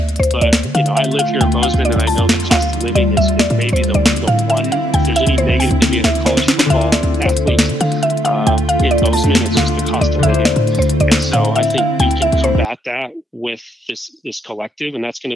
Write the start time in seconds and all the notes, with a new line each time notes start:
Already playing: D2 D3 A3 F4 D5
0.09 closed hi-hat
0.16 D2 C5, closed hi-hat
0.23 closed hi-hat
0.31 closed hi-hat
0.41 D2 D5, closed hi-hat
0.53 snare, closed hi-hat
0.63 D3, closed hi-hat
0.75 D3 F5, closed hi-hat
0.86 closed hi-hat
0.97 E5, closed hi-hat
1.04 closed hi-hat
1.11 closed hi-hat
1.19 F5, closed hi-hat
1.41 D2 G3 G5, closed hi-hat
1.52 closed hi-hat
1.63 F5, closed hi-hat
1.74 D2, closed hi-hat
1.85 D5, closed hi-hat
1.92 D2, closed hi-hat
2.00 closed hi-hat
2.07 A5, open hi-hat
2.18 F2, closed hi-hat
2.29 snare, closed hi-hat
2.40 closed hi-hat
2.51 D2 F5, snare, closed hi-hat
2.62 closed hi-hat
2.73 closed hi-hat
2.81 F2, closed hi-hat
2.88 closed hi-hat
2.95 D2 D5, closed hi-hat
3.17 D2 C4 E4 E5, closed hi-hat
3.28 closed hi-hat
3.39 E2 D5, snare, closed hi-hat
3.50 A2, closed hi-hat
3.61 closed hi-hat
3.69 D2, closed hi-hat
3.73 C5, closed hi-hat
3.84 closed hi-hat
3.94 D2 D5, closed hi-hat
4.06 snare, closed hi-hat
4.16 E2, closed hi-hat
4.27 A2 F5, closed hi-hat
4.39 closed hi-hat
4.50 E5, closed hi-hat
4.57 closed hi-hat
4.64 closed hi-hat
4.72 F5, closed hi-hat
4.94 D2 G5, closed hi-hat
5.05 closed hi-hat
5.16 E5, closed hi-hat
5.27 D2, closed hi-hat
5.38 C5, closed hi-hat
5.49 D2
5.60 G5, open hi-hat
5.71 D2, closed hi-hat
5.82 snare, closed hi-hat
5.93 closed hi-hat
6.04 D2 E5, snare, closed hi-hat
6.15 closed hi-hat
6.26 C5, snare, closed hi-hat
6.37 snare
6.48 snare, closed hi-hat
6.59 snare
6.66 D3 D4
6.70 D2 A3 F4 E5, closed hi-hat
6.75 A4
6.81 closed hi-hat
6.92 D5, snare, closed hi-hat
7.03 D2, closed hi-hat
7.14 closed hi-hat
7.22 D2 C5, closed hi-hat
7.29 closed hi-hat
7.37 closed hi-hat
7.47 D2 D5, closed hi-hat
7.59 snare, closed hi-hat
7.69 D3, closed hi-hat
7.81 D3 F5, closed hi-hat
7.92 closed hi-hat
8.03 E5, closed hi-hat
8.10 closed hi-hat
8.17 closed hi-hat
8.25 F5, closed hi-hat
8.47 D2 G5, closed hi-hat
8.58 closed hi-hat
8.69 F5, closed hi-hat
8.80 D2, closed hi-hat
8.91 D5, closed hi-hat
8.98 D2, closed hi-hat
9.06 closed hi-hat
9.13 A5, open hi-hat
9.24 F2, closed hi-hat
9.35 snare, closed hi-hat
9.46 closed hi-hat
9.54 D2 D3 D4 F4 F5, snare, closed hi-hat
9.59 A4
9.68 closed hi-hat
9.79 closed hi-hat
9.86 F2, closed hi-hat
9.94 closed hi-hat
10.01 D2 D5, closed hi-hat
10.19 D3 D4 E5
10.23 D2 D3 C4 E4, closed hi-hat
10.28 C5
10.34 closed hi-hat
10.45 E2 D5, snare, closed hi-hat
10.56 A2, closed hi-hat
10.67 closed hi-hat
10.75 D2 C5, closed hi-hat
10.82 closed hi-hat
10.89 closed hi-hat
11.00 D2 D5, closed hi-hat
11.12 snare, closed hi-hat
11.22 E2, closed hi-hat
11.33 A2 F5, closed hi-hat
11.45 closed hi-hat
11.56 E5, closed hi-hat
11.63 closed hi-hat
11.70 closed hi-hat
11.78 F5, closed hi-hat
12.00 D2 G5, closed hi-hat
12.11 closed hi-hat
12.22 E5, closed hi-hat
12.32 D2, closed hi-hat
12.44 C5, closed hi-hat
12.55 D2